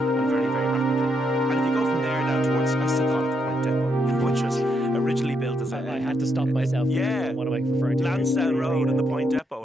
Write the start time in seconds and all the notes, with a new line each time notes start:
Already playing: C4 A#4
0.06 C3 D4
1.93 D#4
3.81 A#3 F4 G4
5.68 C3 C4 D#4 A#4
7.56 C3 D4